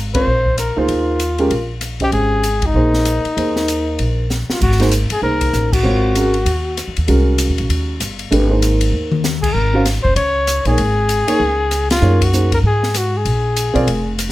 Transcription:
Already playing: G#1
0.14 C4 F4 A#4 C5 C#5, kick, ride
0.26 A#1
0.46 kick
0.58 A#4, cross-stick, hi-hat pedal, ride
0.76 C#2 A#3 D#4 F4 G#4 C5
0.88 D#2, ride
1.20 hi-hat pedal, ride
1.38 G#3 C#4 G4 A#4, ride
1.50 A#1, ride
1.81 cross-stick, hi-hat pedal, ride
2.00 C#4 G4 C5 D#5, kick, ride
2.12 G#1 G#4, ride
2.43 hi-hat pedal, ride
2.62 kick, ride
2.66 D#4
2.74 A#1 A#3 D#4 G#4 C5
2.94 snare
3.05 cross-stick, hi-hat pedal, ride
3.25 muted upright bass stroke, ride
3.36 D#2 A#3 D#4 G#4 C5, ride
3.56 snare
3.68 hi-hat pedal, ride
3.99 A#1, ride
4.30 snare, hi-hat pedal
4.49 F4, muted upright bass stroke, snare
4.61 G#1 F#4, kick, crash
4.72 snare
4.80 A#3 D#4 G#4 C5, snare, ride
4.91 hi-hat pedal, ride
5.10 F#1 G#4, ride
5.22 C2 A#3 D#4 G#4 A#4 C5
5.41 kick, ride
5.53 A1, cross-stick, hi-hat pedal
5.73 F#4, kick, crash
5.83 G#1 C4 F4 A#4 C#5
6.15 G#3 C#4 F#4 A#4, hi-hat pedal, ride
6.34 ride
6.46 D#2, ride
6.77 cross-stick, hi-hat pedal, ride
6.88 F2
6.97 D#2, ride
7.07 C2 G#3 C#4 F#4 A#4, ride
7.38 hi-hat pedal, ride
7.49 D#2
7.58 A#1, ride
7.69 D#2, ride
8.00 G1, cross-stick, hi-hat pedal, ride
8.19 ride
8.31 G#1 A3 D4 G4 B4, ride
8.50 A#3 D#4 G#4 C5
8.62 hi-hat pedal, ride
8.81 ride
8.92 D#2
9.12 mid tom
9.24 snare, hi-hat pedal
9.42 G#4, kick, crash
9.53 G#1 A#4
9.74 C#4 F#4 C5 F5
9.86 snare, hi-hat pedal, ride
10.03 F#1 C5, kick
10.16 C#2 C#5, ride
10.47 cross-stick, hi-hat pedal, ride
10.65 A#1 A#3 D#4 G#4 C#5, ride
10.78 G#1, ride
11.09 hi-hat pedal, ride
11.27 A#3 D#4 G#4 C#5, ride
11.40 C#2
11.71 cross-stick, hi-hat pedal, ride
11.90 F4, snare, ride
12.02 F#2 A#3 D#4 G#4 C#5
12.21 F#4, kick, ride
12.33 A#3 D#4 G#4 C5, hi-hat pedal
12.52 A#4, kick, ride
12.63 G#2 G#4
12.83 snare
12.94 F#4, cross-stick, hi-hat pedal, ride
13.17 G#4
13.25 A#1, ride
13.56 hi-hat pedal, ride
13.74 B1 C4 F4 A#4 D5, kick, ride
13.87 F1, ride
14.19 cross-stick, hi-hat pedal, ride

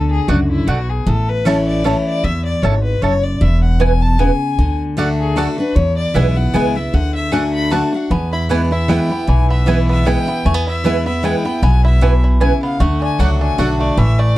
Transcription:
Already playing: D2 D3 A4
0.11 G#4
0.28 C#2 F#2 A3 F#4 D5 F#5
0.51 E4
0.67 B1 B2 A3 F#4 D5 F#5
0.90 G#4
1.06 A1 A2 A4
1.29 B4
1.45 E3 A3 C#4 E4 A4 C#5 E5 A5
1.67 D5
1.84 E3 A3 C#4 E4 A4 C#5 E5 A5
2.07 D5
2.24 E2 E5
2.45 D5
2.63 G#1 G#2 C#4 A4 C#5 E5 A5
2.84 B4
3.02 F#1 F#2 C#4 A4 C#5 E5 A5
3.23 D5
3.41 E1 E2 E5
3.63 F#5
3.80 B2 B3 E4 B4 G#5
4.02 A5
4.19 C#3 B3 E4 B4 G#5
4.58 D2 D3
4.97 D3 A3 D4 F#4 D5 F#5
5.20 G#4
5.36 D3 A3 D4 F#4 A4 D5 F#5
5.58 D4 F#4 B4
5.76 E2 C#5
5.97 D5
6.14 B1 E3 G#3 B3 E4 B4 E5 G#5
6.36 B3 E4 F#5
6.54 C#2 E3 G#3 B3 E4 B4 G#5
6.75 B3 E4 E5
6.93 D2 D3 F#5
7.15 E5
7.32 D3 A3 D4 F#4 D5 F#5 G#5
7.54 B5
7.70 D3 A3 D4 F#4 D5 F#5 A5
7.93 D4 F#4 F#5
8.10 E2 B3 G#5
8.32 E4 B5
8.49 E3 G#3 B3 E4 B4 G#5
8.71 B3 E4 E5
8.88 E3 G#3 B3 E4 B4 G5 G#5
9.10 B3 E4
9.27 B1 B2 E3 G#5
9.50 B3 E5
9.66 E3 G#3 B3 E4 B4 G#5
9.89 B3 E5
10.05 E3 G#3 B3 E4 B4 G5 G#5
10.27 B3 E4
10.45 E2 A3 G#5
10.54 B3
10.67 E4 E5
10.84 E3 G#3 B3 E4 B4 G#5
11.06 B3 E4 E5
11.23 E3 G#3 B3 E4 B4 G5 G#5
11.45 B3 E4
11.62 B1 B2 B3 G#5
11.85 E4 E5
12.01 B2 E3 B3 E4 B4 G#5
12.24 E4
12.40 C#3 B3 E4 B4 G#5
12.63 B3 F5
12.80 D2 D3 A3 F#5
13.02 D4 G#5
13.19 C#2 F#3 A3 D4 F#4 D5 F#5
13.41 D4 G#5
13.58 B1 D3 A3 D4 F#4 D5 F#5
13.80 A3 D5
13.97 A1 A2 E3 E5
14.19 A3 D5

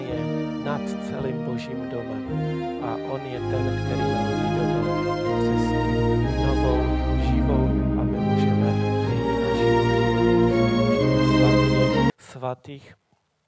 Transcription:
0.09 D#2 D#3 A#3 D#4 A#4 D5
0.65 G3 A#3 G4 D#5
1.19 D#2 D#3 A#3 A#4 D#5
1.74 C4 G4 D#5
2.28 D#2 D#3 F4 A#4 F5
2.82 D4 G4 D#5 G5
3.34 G#1 G#2 C4 F4 G#4 G#5
3.85 C#4
4.33 D#4
4.81 C5 C6
5.29 A#1 A#2 D#4 A#4 A#5
6.25 C2 C3 C4 D#4 G#4 G#5
6.72 G4 G5
7.20 A#3 D#4
7.68 G#3
8.16 G#1 G#2 C4 G4 G5
8.63 G#4 G#5
9.08 A#1 A#2 G3 C#4 A#4 A#5
9.57 F4
10.05 F3
10.51 G#3 C#5 C#6
10.99 C2 C3 D#4 C5 C6
11.92 C#2 C#3 A#3 C#4 A#4 A#5

